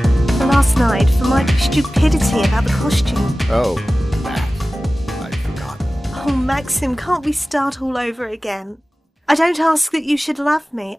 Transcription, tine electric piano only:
X:1
M:4/4
L:1/16
Q:1/4=125
K:Bbdor
V:1 name="Tine electric piano"
[D,A,B,CF]3 [D,A,B,CF] z3 [D,A,B,CF]3 [D,A,B,CF] z2 [D,A,B,CF] z2 | [E,G,B,CG]3 [E,G,B,CG] z3 [E,G,B,CG]3 [E,G,B,CG] z2 [E,G,B,CG] z2 | [E,A,B,CG]3 [E,A,B,CG] z3 [E,A,B,CG]3 [E,A,B,CG] z2 [E,A,B,CG] z2 | [E,G,CDF]3 [E,G,CDF] z3 [E,G,CDF]3 [E,G,CDF] z2 [E,G,CDF] z2 |
[D,A,B,CF]3 [D,A,B,CF] z3 [D,A,B,CF]3 [D,A,B,CF] z2 [D,A,B,CF] z2 |]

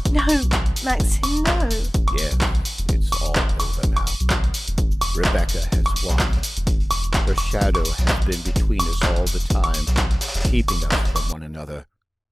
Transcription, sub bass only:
X:1
M:4/4
L:1/16
Q:"Swing 16ths" 1/4=127
K:Clyd
V:1 name="Sub bass" clef=bass
E,,,3 B,,,3 z E,,,3 E,,,3 E,,,3 | E,,,3 B,,,3 z E,,,3 E,,,3 E,,,3 | E,,,3 B,,,3 z E,,,3 E,,,3 E,,,3 | E,,,3 B,,,3 z E,,,3 E,,,3 E,,,3 |
E,,,3 B,,,3 z E,,,3 E,,,3 E,,,3 | E,,,3 B,,,3 z E,,,3 E,,,3 E,,,3 |]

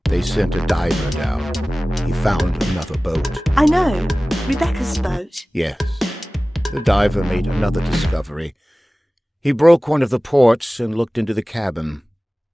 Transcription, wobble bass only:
X:1
M:4/4
L:1/16
Q:"Swing 16ths" 1/4=141
K:Flyd
V:1 name="Wobble bass" clef=bass
E,,,8 G,,,2 D,,4 D,, E,,,- | E,,,4- E,,, E,,,4 z4 E,,,2 z | F,,,8 A,,,2 C,,4 C,, F,,, | z16 |
E,,,12 z4 | z16 |]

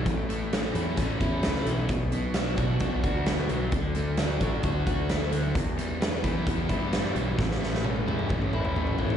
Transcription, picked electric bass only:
X:1
M:4/4
L:1/8
Q:1/4=131
K:Amix
V:1 name="Picked electric bass" clef=bass
A,,,3 E,, A,,, E,, C,, B,,, | B,,,3 B,, B,,, D,,2 B,,, | D,,3 A,,, D,, D,,3 | E,,3 E, E,, G,,2 B,,, |
A,,,3 E,, A,,, A,,,3 |]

